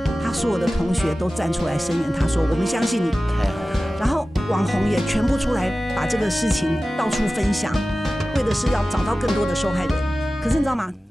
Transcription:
<<
  \new Staff \with { instrumentName = "Clean electric guitar" } { \time 7/8 \key gis \dorian \tempo 4 = 98 r2. r8 | r2. r8 | r2. r8 | r2 dis''4 gis'8 |
gis'4 cis''4 dis''4 r8 | }
  \new Staff \with { instrumentName = "Twelve-string acoustic guitar" } { \time 7/8 \key gis \dorian g'8 eis'4 dis'4 cis'4 | g'8 eis'4 dis'4 cis'4 | fis'8 eis'4 dis'4 cis'4 | fis'8 eis'4 dis'4 cis'4 |
dis'4 cis'4 dis'4 cis'8 | }
  \new Staff \with { instrumentName = "Hollow-body jazz guitar" } { \time 7/8 \key gis \dorian <eis ais dis' g'>2.~ <eis ais dis' g'>8 | <eis ais dis' g'>2.~ <eis ais dis' g'>8 | <dis gis cis' fis'>2.~ <dis gis cis' fis'>8 | <dis gis cis' fis'>2.~ <dis gis cis' fis'>8 |
<dis gis cis' eis'>2.~ <dis gis cis' eis'>8 | }
  \new Staff \with { instrumentName = "Tenor saxophone" } { \time 7/8 \key gis \dorian cis'8 ais4 g8 eis4 cis'8~ | cis'8 ais4 gis8 g4 r8 | gis8 b8 cis'4 b4 dis'8~ | dis'8 b8 b4 dis'4 gis8 |
gis4 cis'4 dis'4 r8 | }
  \new Staff \with { instrumentName = "Upright bass" } { \clef bass \time 7/8 \key gis \dorian dis,4. dis,2 | ais,,8 r4 ais,,8 dis8 dis,8 dis,8 | gis,,4. gis,,2 | dis,8 r4 dis,8 gis,8 gis,,8 gis,,8 |
fis,,16 r16 fis,,4. cis,4 g,,8 | }
  \new DrumStaff \with { instrumentName = "Drums" } \drummode { \time 7/8 <hh bd>8 hh8 <hh sn>8 <hh bd sn>8 <hh sn>8 <hh sn>8 <hh sn>8 | <hh bd>8 hh8 <hh sn>8 <hh bd sn>8 <hh bd>8 <hh bd sn>8 <hh bd>8 | <hh bd>8 hh8 <hh sn>8 <hh bd>8 hh8 hh8 hh8 | <hh bd>8 hh8 <hh sn>8 <hh bd sn>8 <bd sn>16 bd16 sn16 toml16 tomfh16 tomfh16 |
<cymc bd>8 <hh bd sn>8 <hh sn>8 hh8 <hh bd>8 hh8 <hh bd>8 | }
>>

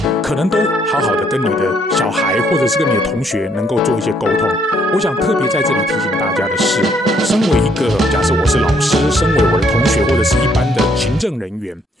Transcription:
<<
  \new Staff \with { instrumentName = "Tonewheel organ" } { \time 4/4 \key a \major \tempo 4 = 128 r4 a'4 gis'4 fis'4 | a'8 cis''2 r4. | r4 a'4 gis'4 fis'8 cis''8~ | cis''8 b'8 cis''8 b'4 b'4 r8 |
r4 a'4 gis'4 fis'8 a'8~ | a'8 cis''2 r4. | }
  \new Staff \with { instrumentName = "Upright piano" } { \time 4/4 \key a \major << { r1 | r2. <cis'' e''>8 <b' d''>8~ | <b' d''>8 r2. r8 | r1 |
r1 | r2 r8 fis''8 b''4 | } \\ { <e a cis' e' a'>8 <e a cis' e' a'>8 <e a cis' e' b'>8 r8 <fis a d' fis' a'>8 r8 <fis a d' fis' b'>8 r8 | <e a cis' e' a'>8 <e a cis' e' a'>8 <e a cis' e' a'>8 r8 <fis b d' fis' b'>8 r4. | <e a cis' e' a'>8 <e a cis' e' a'>8 <e a cis' e' a'>8 r8 <fis a d' fis' a'>8 r8 <fis a d' fis' a'>8 r8 | <e a cis' e' a'>8 <e a cis' e' a'>8 <e a cis' e' a'>8 r8 <fis b d' fis' b'>8 r8 <fis b d' fis' b'>8 r8 |
<e a cis' e' a'>8 <e a cis' e' a'>8 <e a cis' e' a'>8 r8 <fis a d' fis' a'>8 r8 <fis a d' fis' a'>8 r8 | <e a cis' e' a'>8 <e a cis' e' a'>8 <e a cis' e' a'>8 r8 <fis b d' fis' b'>8 r8 <fis b d' fis' b'>8 r8 | } >> }
  \new Staff \with { instrumentName = "Fingered electric bass" } { \clef bass \time 4/4 \key a \major r1 | r1 | r1 | r1 |
a,,8 r16 a,,16 cis,8 e,8 d,8 d8 d,8 gis,,8 | a,,8 r16 a,,16 cis,8 e,8 b,,8 b,8 b,,8 gis,,8 | }
  \new DrumStaff \with { instrumentName = "Drums" } \drummode { \time 4/4 r4 r4 r4 r4 | r4 r4 r4 r4 | r4 r4 r4 r4 | r4 r4 sn8 sn8 sn16 sn16 sn16 sn16 |
<bd cymr>8 cymr16 sn16 <cymr sn>16 sn16 cymr8 <bd cymr>8 <bd cymr>8 <cymr sn>8 <bd cymr>8 | <bd cymr>8 <bd cymr>8 <cymr sn>8 cymr8 <bd cymr>8 <bd cymr>8 <cymr sn>8 cymr8 | }
>>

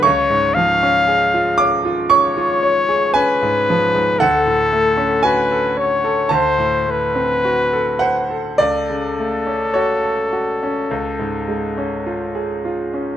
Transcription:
<<
  \new Staff \with { instrumentName = "Trumpet" } { \time 4/4 \key cis \phrygian \tempo 4 = 54 cis''8 eis''4~ eis''16 r16 cis''4 b'4 | a'4 b'8 cis''8 c''8 b'4~ b'16 r16 | a'2.~ a'8 r8 | }
  \new Staff \with { instrumentName = "Grand piano" } { \time 4/4 \key cis \phrygian << { cis'''4. d'''8 cis'''4 gis''4 | fis''4 gis''4 a''4. fis''8 | d''4 cis''2 r4 | } \\ { cis,16 gis,16 eis16 cis'16 gis'16 eis'16 cis''16 eis'16 cis''16 eis'16 cis''16 gis'16 cis'16 gis,16 eis16 gis,16 | d,16 a,16 a16 cis'16 fis'16 a'16 cis''16 a'16 d,16 a,16 a16 c'16 fis'16 a'16 c''16 a'16 | cis,16 cis16 a16 cis'16 fis'16 a'16 fis'16 cis'16 cis,16 gis,16 gis16 cis'16 eis'16 gis'16 eis'16 cis'16 | } >> }
>>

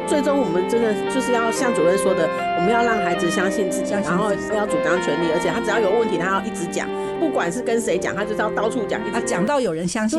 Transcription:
<<
  \new Staff \with { instrumentName = "Violin" } { \time 3/4 \key f \mixolydian \tempo 4 = 115 a'4. g'8 bes'4 | c''4. f''4. | ees''8 d''4. r4 | c''8 bes'4. a'4 |
g'2 r4 | d''8 c''4. bes'8 c''8 | }
  \new Staff \with { instrumentName = "String section" } { \time 3/4 \key f \mixolydian << { <bes d'>2. | <c' c''>2.~ | <c' c''>2.~ | <c' c''>2. |
<d' bes'>2. | <c' c''>2. | } \\ { g'2.~ | g'2.~ | g'2. | f'2. |
g'2. | g'2. | } >> }
  \new Staff \with { instrumentName = "Felt piano" } { \time 3/4 \key f \mixolydian \tuplet 3/2 { g,8 g'8 g8 g'8 d8 g'8 g8 g'8 bes'8 } | \tuplet 3/2 { f,8 g'8 g8 g'8 c8 g'8 g8 g'8 c''8 } | \tuplet 3/2 { c,8 ees'8 g8 ees'8 g,8 ees'8 g8 ees'8 c''8 } | \tuplet 3/2 { bes,,8 f'8 c'8 f'8 f,8 f'8 c'8 f'8 c''8 } |
\tuplet 3/2 { g,8 g'8 d'8 g'8 d8 g'8 d'8 g'8 bes'8 } | \tuplet 3/2 { f,8 g'8 f'8 g'8 c8 g'8 f'8 g'8 c''8 } | }
  \new Staff \with { instrumentName = "Cello" } { \time 3/4 \key f \mixolydian d'4 c'4 bes8 ees'8 | d'8 c'8 f'2 | ees'4 c'8 d'8 ees'4 | f'4 d'8 c'8 d'8 c'8 |
bes4 d'8 c'8 bes8 a8 | f2 bes4 | }
  \new Staff \with { instrumentName = "Sub bass" } { \clef bass \time 3/4 \key f \mixolydian r2. | r2. | r2. | r2. |
r2. | f,,2. | }
>>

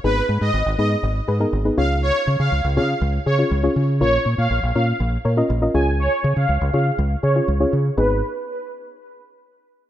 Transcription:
<<
  \new Staff \with { instrumentName = "Supersaw synth" } { \time 4/4 \key gis \dorian \tempo 4 = 121 b'8 r16 dis''8 r16 dis''16 r4. r16 eis''16 r16 | cis''8 r16 eis''8 r16 eis''16 r8. cis''16 r4 r16 | cis''8 r16 eis''8 r16 eis''16 r4. r16 gis''16 r16 | cis''8 r16 eis''8 r16 eis''16 r8. cis''16 r4 r16 |
b'8 r2. r8 | }
  \new Staff \with { instrumentName = "Synth pluck" } { \time 4/4 \key gis \dorian <b dis' gis' b'>8. r8. <b dis' gis' b'>8 r8 <gis' b'>16 <b dis' gis' ais'>16 r16 <b dis' gis' b'>16 <cis' eis' gis' cis''>8~ | <cis' eis' gis' cis''>4 r8 <cis' eis' gis' cis''>8 r8 <gis' cis''>16 <cis' eis' gis' cis''>16 r16 <cis' eis' gis' cis''>8 r16 | <cis' eis' ais' cis''>8. r8. <cis' eis' ais' cis''>8 r8 <ais' cis''>16 <cis' eis' ais' dis''>16 r16 <cis' eis' ais' dis''>16 <cis' eis' gis' cis''>8~ | <cis' eis' gis' cis''>4 r8 <cis' eis' gis' cis''>8 r8 <gis' cis''>16 <cis' eis' gis' cis''>16 r16 <cis' eis' gis' cis''>8 r16 |
<b dis' gis' b'>8 r2. r8 | }
  \new Staff \with { instrumentName = "Fingered electric bass" } { \clef bass \time 4/4 \key gis \dorian gis,,8 gis,16 gis,16 gis,,16 gis,,16 gis,8 gis,,8 gis,8 gis,,8 cis,8~ | cis,8 cis16 cis16 cis,16 cis,16 cis8 cis,8 cis8 cis,8 cis8 | ais,,8 ais,16 ais,16 ais,,16 ais,,16 ais,8 ais,,8 ais,8 ais,,8 cis,8~ | cis,8 cis16 cis16 cis,16 cis,16 cis8 cis,8 cis8 cis,8 cis8 |
gis,,8 r2. r8 | }
>>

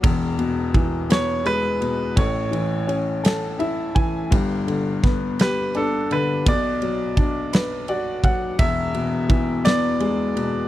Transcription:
<<
  \new Staff \with { instrumentName = "Grand piano" } { \time 6/8 \key e \mixolydian \tempo 4. = 56 r4. cis''8 b'4 | cis''4 r2 | r4. b'8 a'8 b'8 | d''2~ d''8 r8 |
e''4. d''4. | }
  \new Staff \with { instrumentName = "Upright piano" } { \clef bass \time 6/8 \key e \mixolydian <e,, e,>8 b,8 e8 b8 gis8 b,8 | <a,, a,>8 e8 cis'8 a'8 <e' e''>8 <e gis''>8 | <g,, g,>8 d8 b8 g'8 d'8 d8 | <b,, b,>8 fis8 d'8 b'8 <fis' d''>8 <fis fis''>8 |
<e,, e,>8 b,8 e8 b8 gis8 b,8 | }
  \new DrumStaff \with { instrumentName = "Drums" } \drummode { \time 6/8 <bd cymr>8 cymr8 <bd cymr>8 <cymr sn>8 cymr8 cymr8 | <bd cymr>8 cymr8 cymr8 <cymr sn>8 cymr8 <bd cymr>8 | <bd cymr>8 cymr8 <bd cymr sn>8 <cymr sn>8 cymr8 cymr8 | <bd cymr>8 cymr8 <bd cymr>8 <cymr sn>8 cymr8 <bd cymr>8 |
<bd cymr>8 cymr8 <bd cymr>8 <cymr sn>8 cymr8 cymr8 | }
>>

